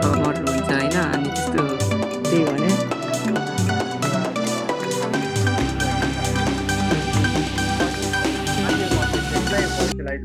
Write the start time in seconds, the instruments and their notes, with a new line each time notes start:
Already playing: analog synth pad E2 E3 B3 G4 B4, riser
0.02 synth arpeggio sound G3, open hi-hat, mid tom
0.13 synth arpeggio sound B3, supersaw synth E5, synth pluck E6, closed hi-hat
0.25 kick, closed hi-hat
0.36 synth arpeggio sound E4, closed hi-hat
0.47 synth arpeggio sound E3, supersaw synth E5, synth pluck E6, open hi-hat
0.58 synth arpeggio sound G3, closed hi-hat
0.69 kick, closed hi-hat
0.80 synth arpeggio sound B3, supersaw synth E5, synth pluck E6, closed hi-hat
0.91 synth arpeggio sound E4, open hi-hat
1.02 closed hi-hat
1.13 synth arpeggio sound E3, supersaw synth F#5, synth pluck F#6, kick, closed hi-hat
1.25 synth arpeggio sound G3, closed hi-hat
1.36 open hi-hat
1.47 synth arpeggio sound B3, closed hi-hat
1.58 analog synth pad B2 F#3 D4 A4, synth arpeggio sound D3, supersaw synth D5, synth pluck D6, kick, closed hi-hat
1.69 closed hi-hat
1.80 synth arpeggio sound F#3, open hi-hat, mid tom
1.91 synth arpeggio sound A3, supersaw synth D5, synth pluck D6, closed hi-hat
2.02 kick, closed hi-hat
2.14 synth arpeggio sound B3, closed hi-hat
2.25 synth arpeggio sound D3, supersaw synth D5, synth pluck D6, open hi-hat
2.36 synth arpeggio sound F#3, closed hi-hat
2.47 kick, closed hi-hat
2.58 synth arpeggio sound A3, supersaw synth D5, synth pluck D6, closed hi-hat
2.69 synth arpeggio sound B3, open hi-hat
2.80 closed hi-hat
2.91 synth arpeggio sound D3, supersaw synth E5, synth pluck E6, kick, closed hi-hat
3.03 synth arpeggio sound F#3, closed hi-hat
3.14 open hi-hat
3.25 synth arpeggio sound A3, closed hi-hat
3.36 synth arpeggio sound D3, supersaw synth F#5, synth pluck F#6, kick, closed hi-hat
3.47 closed hi-hat
3.58 synth arpeggio sound F#3, open hi-hat, mid tom
3.69 synth arpeggio sound A3, supersaw synth F#5, synth pluck F#6
3.80 kick, closed hi-hat
3.91 synth arpeggio sound B3, closed hi-hat
4.02 synth arpeggio sound D3, supersaw synth E5, synth pluck E6, open hi-hat
4.14 synth arpeggio sound F#3, closed hi-hat
4.25 kick, closed hi-hat
4.36 synth arpeggio sound A3, supersaw synth D5, synth pluck D6, closed hi-hat
4.47 synth arpeggio sound B3, open hi-hat
4.58 closed hi-hat
4.69 synth arpeggio sound D3, supersaw synth B4, synth pluck B5, kick, closed hi-hat
4.80 synth arpeggio sound F#3, closed hi-hat
4.91 open hi-hat
5.02 synth arpeggio sound A3, closed hi-hat
5.13 analog synth pad G2 D3 B3 G4 D5, synth arpeggio sound D3, supersaw synth G5, synth pluck G6, kick, snare, closed hi-hat
5.25 closed hi-hat
5.36 synth arpeggio sound G3, open hi-hat, mid tom
5.47 synth arpeggio sound B3, supersaw synth G5, synth pluck G6, closed hi-hat
5.58 kick, snare, closed hi-hat
5.69 synth arpeggio sound D4, closed hi-hat
5.80 synth arpeggio sound D3, supersaw synth G5, synth pluck G6, open hi-hat
5.91 synth arpeggio sound G3, closed hi-hat
6.02 synth arpeggio sound D3, supersaw synth G5, synth pluck G6, kick, snare, closed hi-hat
6.13 closed hi-hat
6.25 synth arpeggio sound G3, open hi-hat
6.36 synth arpeggio sound B3, supersaw synth G5, synth pluck G6, closed hi-hat
6.47 kick, snare, closed hi-hat
6.58 synth arpeggio sound D4, closed hi-hat
6.69 synth arpeggio sound D3, supersaw synth G5, synth pluck G6, open hi-hat
6.80 synth arpeggio sound G3, closed hi-hat
6.91 synth arpeggio sound D3, supersaw synth G5, synth pluck G6, kick, snare, closed hi-hat
7.02 closed hi-hat
7.13 synth arpeggio sound G3, open hi-hat, mid tom
7.24 synth arpeggio sound B3, supersaw synth G5, synth pluck G6, closed hi-hat
7.36 kick, snare, closed hi-hat
7.47 synth arpeggio sound D4, closed hi-hat
7.58 synth arpeggio sound D3, supersaw synth G5, synth pluck G6, open hi-hat
7.69 synth arpeggio sound G3, closed hi-hat
7.80 synth arpeggio sound D3, supersaw synth G5, synth pluck G6, kick, snare, closed hi-hat
7.91 closed hi-hat
8.02 synth arpeggio sound G3, open hi-hat
8.13 synth arpeggio sound B3, supersaw synth G5, synth pluck G6, closed hi-hat
8.25 kick, snare, closed hi-hat
8.36 synth arpeggio sound D4, closed hi-hat
8.47 synth arpeggio sound D3, supersaw synth G5, synth pluck G6, open hi-hat
8.58 synth arpeggio sound G3, closed hi-hat
8.69 analog synth pad D2 A3 F#4 A4, synth arpeggio sound D3, supersaw synth F#5, synth pluck F#6, kick, snare, closed hi-hat
8.80 closed hi-hat
8.91 synth arpeggio sound F#3, snare, open hi-hat, mid tom
9.02 synth arpeggio sound B3, supersaw synth F#5, synth pluck F#6, closed hi-hat
9.13 synth arpeggio sound D3, supersaw synth F#5, synth pluck F#6, kick, snare, closed hi-hat
9.25 closed hi-hat
9.36 synth arpeggio sound F#3, snare, open hi-hat
9.47 synth arpeggio sound B3, supersaw synth F#5, synth pluck F#6, closed hi-hat
9.58 synth arpeggio sound D3, supersaw synth F#5, synth pluck F#6, kick, snare, closed hi-hat
9.69 closed hi-hat
9.80 synth arpeggio sound F#3, snare, open hi-hat